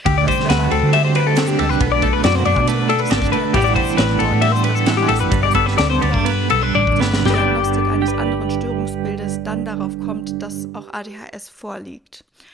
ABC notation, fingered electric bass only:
X:1
M:4/4
L:1/16
Q:1/4=131
K:G
V:1 name="Fingered electric bass" clef=bass
D,,2 z2 D,,2 D,, D,6- D, D,, C,, | B,,,4 F,,2 F,, B,,4- B,, _A,,,2 z2 | A,,,2 z2 A,,,2 A,,, A,,6- A,, A,,, F,,, | G,,,4 D,,2 D,, G,,3 B,,,2 A,,,2 G,,,2 |
G,,,16- | G,,,16 |]